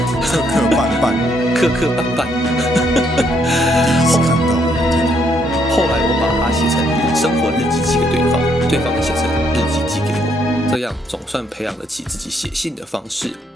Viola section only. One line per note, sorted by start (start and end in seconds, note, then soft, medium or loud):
0.00 0.14 B3 soft
0.00 0.14 D#4 soft
0.16 1.19 A#3 soft
0.16 1.19 E4 soft
1.21 2.24 B3 soft
1.21 2.24 F#4 soft
2.25 3.29 B3 soft
2.25 3.29 F#4 soft
3.32 4.37 B3 soft
3.32 4.37 E4 soft
4.38 5.44 B3 soft
4.38 5.44 E4 soft
5.46 5.99 C#4 soft
5.46 6.49 E4 soft
5.98 6.50 B3 soft
6.52 7.61 A#3 soft
6.52 7.61 D#4 soft
7.63 8.76 B3 soft
7.63 8.74 G#4 soft
8.76 9.94 C#4 soft
8.76 9.94 D#4 soft
9.96 10.76 B3 soft
9.96 10.76 D#4 soft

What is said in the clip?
磕磕绊绊，磕磕绊绊。第一次看到，我的天哪！后来我把它写成日生活日记寄给对方，对方也写成日记寄给我，这样总算培养了起自己写信的方式。